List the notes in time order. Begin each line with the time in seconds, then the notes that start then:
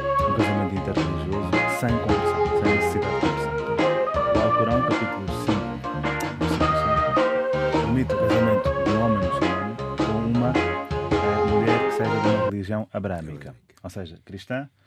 Already playing: C#2 C#5 C#6
0.20 G#3 C#4 F4 G#4, kick, snare, ride
0.30 C2
0.39 G#3 C#4 F4 G#4, snare, ride
0.58 muted fingered electric bass stroke
0.76 C#2 G#3 C#4 F4 G#4, ride
0.95 D#2 G#3 C#4 F4 G4, snare, ride
1.32 G#3 C#4 F4 G#4 A#5, ride
1.43 F2 G#5
1.52 A#1 G#3 C#4 F4 G#4 F5, snare, ride
1.88 G1 G#3 C#4 F4 G#4 D#5, kick, ride
1.99 F#1
2.08 F1 G#3 C4 F4 G#4 G#5, kick, snare, ride
2.45 G#3 C4 F4 G#4, kick, snare, ride
2.55 F1
2.65 F2 G#3 C4 D#4 F4 G4 G#4 A#4 G#5, snare, ride
3.01 C2 G#3 C4 F4 G#4 A#4, ride
3.21 D2 G#3 C4 F4 A#4 A#5, snare, ride
3.58 G#3 C4 F4 G#4, ride
3.68 G1
3.78 G#1 G#3 C4 F4 G4 G#4 C5 C6, snare, ride
4.06 D#5 D#6
4.14 C2 G#3 C4 F4 A#4 D5 D6, kick, ride
4.24 B1
4.35 A#1 A#3 D4 F4 A#4, kick, snare, ride
4.71 A#3 D4 F4 G4, kick, snare, ride
4.81 G#1
4.90 A#3 D4 F4 A#4, snare, ride
5.09 muted fingered electric bass stroke
5.28 A#1 A#3 D4 F4 G#4, kick, ride
5.47 C2 A#3 D4 F4 A#4, snare, ride
5.84 A#3 D4 F4 C5, ride
5.94 D2
6.04 A#3 D4 F4 A#4, snare
6.22 G1, snare
6.40 E2 A#3 D4 F4 A#4, snare
6.51 snare
6.59 D#2 A#3 D#4 G4 A#4 D#5 D#6, kick, snare, ride
6.96 A#3 D#4 G4 A#4, kick, snare, ride
7.07 C2
7.16 A#3 D#4 G4 A#4 C5 C6, snare, ride
7.35 muted fingered electric bass stroke
7.53 D2 A#3 D#4 G4 A#4, ride
7.72 D#2 A#3 D#4 G4 A#4 A#5, snare, ride
8.08 A#3 D#4 G4 A#4 C5 C6, ride
8.19 F2
8.29 A#3 D#4 G4 A#4, snare, ride
8.64 C#2 G#3 C#4 F4 G#4 C#5 C#6, kick, ride
8.86 snare, ride
9.22 G#3 C#4 F4 G#4, kick, snare, ride
9.32 C#2
9.41 G#3 C#4 F4 G#4, snare, ride
9.60 muted fingered electric bass stroke
9.78 C2 G#3 C#4 F4 G#4, ride
9.98 C#2 G#3 C#4 F4 G#4, snare, ride
10.34 G#3 C#4 F4 G#4 A#5, ride
10.45 D#2 G#5
10.54 F2 G#3 C#4 F4 G#4 F5, snare, ride
10.91 G1 G#3 C#4 F4 G#4, kick, ride
11.01 F#1
11.11 F1 G#3 C4 F4 G#4 G#5, kick, snare, ride
11.47 G#3 C4 F4 A#4, kick, snare, ride
11.58 G1
11.66 G#3 C4 D#4 F4 G4 G#4 A#4 G#5, snare, ride
11.86 muted fingered electric bass stroke
12.03 G#1 G#3 C4 F4 G#4 A#4 A#5, ride
12.23 A#1 G#3 C4 F4 A#4 C5 C6, snare, ride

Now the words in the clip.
um casamento interreligioso sem conversão, sem necessidade de conversão. O Alcorão, capítulo 5, versículo 5, permite o casamento de um homem muçulmano com uma a mulher que seja de uma religião abrâmica, ou seja, cristã